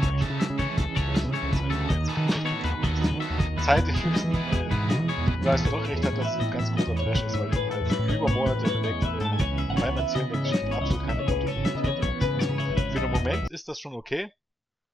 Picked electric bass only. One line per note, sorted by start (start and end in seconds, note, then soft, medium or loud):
0.03 0.18 C#2 loud
0.30 0.38 C#3 medium
0.50 0.65 C#3 medium
0.78 0.85 C#2 medium
0.97 1.26 C#2 medium
1.24 1.32 C#3 medium
1.43 1.66 C#2 medium
1.70 1.86 D2 medium
1.90 2.06 D#2 loud
2.17 2.25 D#3 medium
2.35 2.52 D#3 medium
2.64 2.72 D#2 medium
2.84 3.12 D#2 medium
3.11 3.19 D#3 medium
3.30 3.54 D#2 medium
3.58 3.74 D#2 medium
3.77 3.93 E2 loud
4.05 4.13 E3 medium
4.24 4.40 E3 medium
4.53 4.60 E2 medium
4.71 5.00 G#2 medium
5.00 5.07 E3 medium
5.18 5.42 E2 medium
5.46 5.62 E3 medium
5.65 5.89 A2 medium
5.93 6.09 E2 medium
6.12 6.28 A2 medium
6.41 6.48 A2 medium
6.60 6.75 A2 medium
6.87 7.03 E2 medium
7.06 7.29 A2 medium
7.34 7.42 G#2 medium
7.53 7.69 A2 medium
7.81 7.89 E2 medium
7.99 8.15 A2 medium
8.28 8.36 G#2 medium
8.46 8.70 A2 medium
8.74 8.93 A2 medium
8.93 9.17 E2 medium
9.21 9.37 G#2 medium
9.40 9.64 C#2 medium
9.68 9.84 G#1 medium
9.87 10.03 C#2 medium
10.16 10.23 C#3 medium
10.34 10.50 C#3 medium
10.62 10.78 G#1 medium
10.81 11.05 C#2 medium
11.08 11.16 B1 medium
11.28 11.44 C#2 medium
11.56 11.64 G#1 medium
11.75 11.91 C#3 medium
12.03 12.11 B1 medium
12.21 12.45 C#3 medium
12.49 12.69 C#3 medium
12.68 12.92 G#1 medium
12.96 13.12 B1 medium
13.15 13.39 E2 medium
13.42 13.48 B1 medium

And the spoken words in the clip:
sage ich schon, na, Gottes Willen, der Zeit wollen wir jetzt nicht Unrecht tun, aber dass die Zeit in gewissen äh, Weise doch recht hat, dass es eben ganz großer Trash ist, weil eben halt über Monate hinweg äh, beim Erzählen der Geschichten absolut keine Kontinuität da ist. Also für den Moment ist das schon okay.